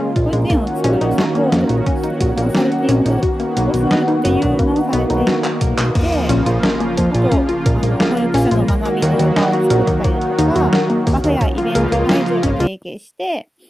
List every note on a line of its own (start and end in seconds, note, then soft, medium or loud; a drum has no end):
0.00 0.47 C#3 medium
0.00 0.47 G#3 medium
0.00 5.91 A#3 medium
0.00 0.47 F4 medium
0.16 0.28 A#1 medium
0.16 0.22 F4 medium
0.16 kick medium
0.16 closed hi-hat medium
0.33 0.45 A#1 medium
0.33 0.39 G#3 medium
0.33 closed hi-hat soft
0.50 3.20 D#3 medium
0.50 0.61 A#3 medium
0.50 3.20 C#4 medium
0.50 5.91 F#4 medium
0.50 kick loud
0.50 closed hi-hat soft
0.67 closed hi-hat soft
0.84 0.96 A#1 medium
0.84 0.95 C#4 loud
0.84 closed hi-hat medium
1.01 1.13 A#1 medium
1.01 1.12 D#4 medium
1.01 closed hi-hat soft
1.18 1.25 F#4 medium
1.18 snare loud
1.18 closed hi-hat soft
1.35 1.42 A#3 medium
1.35 closed hi-hat soft
1.52 1.64 F2 medium
1.52 1.63 A#3 medium
1.52 snare medium
1.52 closed hi-hat medium
1.69 1.82 A#1 medium
1.69 closed hi-hat soft
1.86 1.97 C#4 loud
1.86 kick loud
1.86 closed hi-hat medium
2.03 2.14 D#4 medium
2.03 closed hi-hat soft
2.20 2.33 A#1 loud
2.20 2.27 F#4 medium
2.20 kick loud
2.20 closed hi-hat medium
2.37 2.50 A#1 medium
2.37 2.44 A#3 medium
2.37 closed hi-hat soft
2.54 2.65 A#3 medium
2.54 snare loud
2.54 closed hi-hat soft
2.72 closed hi-hat soft
2.89 3.01 A#1 medium
2.89 2.99 C#4 loud
2.89 closed hi-hat medium
3.06 3.18 A#1 medium
3.06 3.16 D#4 medium
3.06 closed hi-hat soft
3.23 5.93 D#3 medium
3.23 5.93 B3 medium
3.23 3.29 F#4 medium
3.23 kick loud
3.23 closed hi-hat medium
3.40 3.46 A#3 medium
3.40 closed hi-hat soft
3.57 3.69 B1 medium
3.57 3.68 A#3 medium
3.57 closed hi-hat medium
3.74 3.86 B1 medium
3.74 closed hi-hat medium
3.91 4.02 B3 loud
3.91 snare loud
3.91 closed hi-hat medium
4.08 4.19 D#4 medium
4.08 closed hi-hat soft
4.25 4.37 F#1 medium
4.25 4.31 F#4 medium
4.25 closed hi-hat medium
4.42 4.54 B1 medium
4.42 4.48 A#3 medium
4.42 kick medium
4.42 closed hi-hat soft
4.59 4.70 A#3 medium
4.59 kick loud
4.59 closed hi-hat medium
4.59 swell medium
4.76 closed hi-hat soft
4.93 5.05 B1 medium
4.93 5.04 B3 loud
4.93 closed hi-hat medium
5.10 5.22 B1 medium
5.10 5.21 D#4 medium
5.10 closed hi-hat medium
5.27 5.34 F#4 medium
5.27 snare loud
5.27 closed hi-hat medium
5.44 5.51 A#3 medium
5.44 clap medium
5.44 closed hi-hat soft
5.61 5.74 B1 loud
5.61 5.72 A#3 medium
5.61 kick loud
5.61 closed hi-hat medium
5.78 5.91 B1 medium
5.78 clap loud
5.78 closed hi-hat soft
5.95 8.65 C#3 medium
5.95 8.65 F3 medium
5.95 6.06 A#3 medium
5.95 11.37 A#3 medium
5.95 8.65 F4 medium
5.95 kick loud
5.95 closed hi-hat medium
5.95 crash loud
5.95 sub drop medium
6.12 closed hi-hat soft
6.29 6.42 A#1 loud
6.29 6.40 C#4 loud
6.29 closed hi-hat medium
6.47 6.59 A#1 medium
6.47 6.57 F4 medium
6.47 closed hi-hat medium
6.64 6.70 A#4 medium
6.64 snare loud
6.64 closed hi-hat medium
6.81 6.87 A#3 medium
6.81 closed hi-hat soft
6.98 7.10 F2 medium
6.98 7.08 A#3 medium
6.98 kick medium
6.98 closed hi-hat loud
7.15 7.27 A#1 medium
7.15 closed hi-hat medium
7.32 7.43 C#4 loud
7.32 kick loud
7.32 closed hi-hat medium
7.49 7.60 F4 medium
7.49 closed hi-hat soft
7.66 7.78 A#1 loud
7.66 7.72 A#4 medium
7.66 kick loud
7.66 closed hi-hat loud
7.83 7.95 A#1 medium
7.83 7.89 A#3 medium
7.83 closed hi-hat medium
8.00 8.11 A#3 medium
8.00 snare loud
8.00 closed hi-hat medium
8.17 closed hi-hat soft
8.34 8.46 A#1 loud
8.34 8.45 C#4 loud
8.34 open hi-hat medium
8.51 8.63 A#1 medium
8.51 8.62 F4 medium
8.51 closed hi-hat medium
8.68 11.38 D#3 medium
8.68 11.38 F#3 medium
8.68 11.38 F#4 medium
8.68 8.75 A#4 medium
8.68 kick loud
8.68 closed hi-hat medium
8.85 8.92 A#3 medium
8.85 closed hi-hat soft
9.02 9.14 D#2 medium
9.02 9.13 A#3 medium
9.02 closed hi-hat loud
9.19 9.32 D#2 medium
9.19 closed hi-hat medium
9.36 9.47 D#4 loud
9.36 snare loud
9.36 closed hi-hat medium
9.53 9.64 F#4 medium
9.53 closed hi-hat soft
9.70 9.83 A#1 loud
9.70 9.77 A#4 medium
9.70 closed hi-hat loud
9.87 10.00 D#2 medium
9.87 9.94 A#3 medium
9.87 kick medium
9.87 closed hi-hat medium
10.05 10.15 A#3 medium
10.05 kick loud
10.05 closed hi-hat medium
10.22 closed hi-hat soft
10.39 10.51 D#2 loud
10.39 10.49 D#4 loud
10.39 closed hi-hat loud
10.56 10.68 D#2 medium
10.56 10.66 F#4 medium
10.56 closed hi-hat medium
10.73 10.79 A#4 medium
10.73 snare loud
10.73 closed hi-hat medium
10.90 10.96 A#3 medium
10.90 closed hi-hat soft
11.07 11.19 D#2 loud
11.07 11.18 A#3 medium
11.07 kick loud
11.07 open hi-hat medium
11.24 11.36 D#2 medium
11.24 closed hi-hat medium
11.41 12.67 C#3 medium
11.41 12.67 F3 medium
11.41 12.67 A#3 medium
11.41 11.52 C#4 loud
11.41 12.67 F4 medium
11.41 kick loud
11.41 closed hi-hat medium
11.58 11.69 F4 medium
11.58 closed hi-hat soft
11.75 11.87 C#2 loud
11.75 11.81 A#4 medium
11.75 closed hi-hat loud
11.92 12.04 C#2 medium
11.92 11.98 A#3 medium
11.92 closed hi-hat medium
12.09 12.20 A#3 medium
12.09 snare loud
12.09 closed hi-hat medium
12.26 closed hi-hat soft
12.43 12.55 G#1 medium
12.43 12.54 C#4 loud
12.43 kick medium
12.43 closed hi-hat loud
12.60 12.67 C#2 medium
12.60 12.67 F4 medium
12.60 closed hi-hat medium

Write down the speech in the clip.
保育園を作るサポートをする、コンサルティングをするっていうのをされていて、あと、あの、保育者の学びの場を作ったりだとか、カフェやイベント会場と提携して、